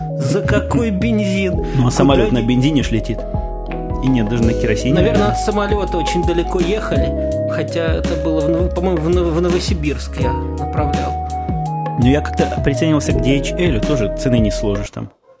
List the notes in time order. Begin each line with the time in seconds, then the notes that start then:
Already playing: C#3 D#3 C#4 D#4 F#4 A#4 B4 D#5
0.09 C#5, closed hi-hat
0.29 cross-stick
0.45 D#2, kick, closed hi-hat
0.76 E5
0.81 D#5, finger snap, closed hi-hat
1.01 A#2, kick
1.17 closed hi-hat
1.37 E2
1.49 E3 B3
1.53 E1 E3 G#3 D#4 F#4 G#5, kick, closed hi-hat
1.58 G#4
1.90 G#1, closed hi-hat
2.10 E1, kick
2.26 finger snap, closed hi-hat
2.62 C#5, closed hi-hat
2.81 E1, kick
2.98 D#5, closed hi-hat
3.18 E5, cross-stick
3.34 E1 G#5, kick, closed hi-hat
3.68 E3 B3 D#4 F#4 F#5, finger snap, closed hi-hat
3.73 B4
3.90 E1 B5, kick
4.06 G#5, finger snap, open hi-hat
4.27 cross-stick
4.38 G#2 G#3
4.42 G#1 B2 G#3 B3 F#4 B4, kick, closed hi-hat, crash
4.47 B4
4.79 A#1 D#5, closed hi-hat
4.99 G#1, kick
5.15 F#5, snare, closed hi-hat
5.51 G#5, closed hi-hat
5.70 G#1, kick
5.87 G#5, closed hi-hat
6.07 cross-stick
6.23 G#1, kick, closed hi-hat
6.44 F#5
6.59 E5, snare, closed hi-hat
6.91 C#3 G#3
6.96 C#2 C#3 E3 C#4 D#4 E4 D#5, kick, closed hi-hat
7.00 B4
7.17 D#5
7.32 G#2, closed hi-hat
7.68 C#5, closed hi-hat
7.88 C#2, kick
8.04 snare, closed hi-hat
8.40 closed hi-hat
8.59 C#2, kick
8.76 closed hi-hat
8.97 cross-stick
9.12 C#2, kick, closed hi-hat
9.48 snare, closed hi-hat
9.68 C#2, kick
9.85 open hi-hat
10.17 D#3 B4
10.21 D#2 A#2 C#4 D#4 F#4 A#5, kick, closed hi-hat
10.26 A#4
10.58 F#5, closed hi-hat
10.77 D#2, kick
10.93 snare, closed hi-hat
11.30 F#5, closed hi-hat
11.49 D#3, kick
11.66 G#5, closed hi-hat
11.86 cross-stick
12.02 D#2 F#5, kick, closed hi-hat
12.37 F#5, snare, closed hi-hat
12.57 A#2 E5, kick
12.74 D#5, closed hi-hat
12.94 E2
13.06 E3 B3
13.10 E1 E3 G#3 D#4 F#4 E5, kick, closed hi-hat
13.15 G#4
13.31 C#5
13.47 G#1 D#5, closed hi-hat
13.66 E1, kick
13.83 snare, closed hi-hat
14.19 closed hi-hat
14.38 E1, kick
14.55 closed hi-hat
14.75 cross-stick